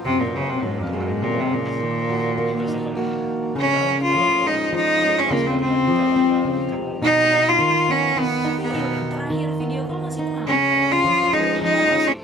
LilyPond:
<<
  \new Staff \with { instrumentName = "Cello" } { \time 3/4 \key des \major \tempo 4 = 104 c16 bes,16 des16 c16 aes,16 f,16 ges,16 aes,16 bes,16 c16 bes,8~ | bes,2 r4 | des'8. f'8. ees'8 ees'8. des'16 | bes16 c'16 c'2 r8 |
ees'8. f'8. des'8 ces'8. ces'16~ | ces'8. r2 r16 | des'8. f'8. ees'8 ees'8. des'16 | }
  \new Staff \with { instrumentName = "Steel-string acoustic guitar" } { \clef bass \time 3/4 \key des \major << { r8 des'4 aes4. | r8 ges'4 ees'8 ges'4 | des'4. aes4 des'8 | f'4. c'4. |
ees'4. ces'4 ees'8 | ees'4. ces'4 ees'8 | des'4. aes4 des'8 | } \\ { ges,4 ges4 c8 des8 | ees4 bes4 bes4 | des4 f4 f4 | des4 f4 des8 c8 |
ces4 ees4 ees4 | ces4 ees4 ees4 | des4 f4 f4 | } >> }
>>